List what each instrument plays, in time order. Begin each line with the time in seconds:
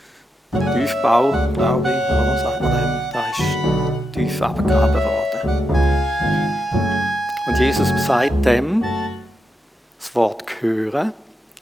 0.53 double bass F#1, grand piano F#2 C#3 F#3 A3 F#4, violin C#5, bandoneon F#5
0.60 violin E5, bandoneon G#5
0.65 violin D5, bandoneon F#5
0.79 violin C#5, bandoneon E5
1.31 grand piano C#2 C#3 F#3 A3 F#4, double bass C#2, violin D5, bandoneon F#5
1.57 double bass F#1, grand piano F#2 C#3 F#3 A3 F#4, violin C#5, bandoneon E5
1.85 violin C#5, bandoneon F#5
2.09 grand piano C#2 C#3 F#3 A3 F#4, double bass C#2
2.60 grand piano B1 B2 D3 F#3 B3 F#4, double bass B1, violin D5, bandoneon F#5
3.14 violin F#5, bandoneon A5
3.33 violin A5, bandoneon C#6
3.38 double bass F#1, grand piano F#1 F#2 D3 F#3 B3 F#4, violin F#5, bandoneon B5
3.63 double bass B1, grand piano B1 B2 D3 F#3 B3 F#4
4.15 grand piano F#1 F#2 D3 F#3 B3 F#4, double bass F#1
4.43 double bass B1
4.47 grand piano A#1
4.54 grand piano B1
4.59 grand piano C2
4.64 grand piano C#2 C#3 F#3 A3 F#4, double bass C#2
4.69 violin C#5, bandoneon F#5
4.95 violin C#5, bandoneon E5
5.43 grand piano C#2 C#3 F#3 A3 F#4, double bass C#2, violin D5
5.48 bandoneon F#5
5.69 grand piano C#2 C#3 G#3 B3 F4, double bass C#2
5.73 violin F5, bandoneon G#5
6.21 double bass G#1, grand piano G#1 G#2 C#3 G#3 B3 F4
6.72 double bass F#1, grand piano F#2 C#3 F#3 A3 F#4
7.50 double bass C#2, grand piano C#2 C#3 F#3 A3 F#4
7.75 double bass F#1, grand piano F#2 C#3 F#3 A3 F#4
8.29 double bass C#2, grand piano C#2 C#3 G#3 B3 F4
8.81 double bass F#1, grand piano F#2 A3 C#4 F#4, violin F#4, bandoneon A5